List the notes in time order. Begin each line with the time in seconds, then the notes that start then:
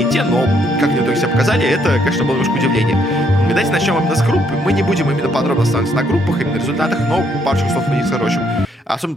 Already playing: D3 A#3 F4 A#4 D5 A6
0.11 D3 F5
0.28 F3
0.46 G2 G5
0.64 F3
0.81 D3
0.99 G3
1.16 F3
1.34 A#2
1.52 G2 A5
1.69 D3
1.87 G2 A#5
2.05 F3
2.22 D3
2.40 G3
2.58 F3
2.75 A#2
2.93 G2 G5
3.11 D3
3.28 G2
3.46 F3
3.64 D3
3.81 G3
3.99 F3
4.17 A#2
4.34 G2
4.52 D3
4.70 G2
4.87 F3
5.05 D3
5.22 G3
5.40 F3
5.58 A#2
5.76 G2
5.93 D3
6.11 G2
6.28 F3
6.46 D3
6.64 G3
6.81 F3 F5
6.99 A#2
7.17 G2 G5
7.34 D3
7.52 G2 F5
7.70 F3
7.87 D3
8.05 G3
8.22 F3
8.40 A#2
8.58 G2 E5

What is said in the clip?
Инте, но как они в итоге себя показали, это, конечно, было немножко удивление. Давайте начнем именно с группы. Мы не будем именно подробно останавливаться на группах, именно результатах, но парочку слов по них скажу, в общем, особенно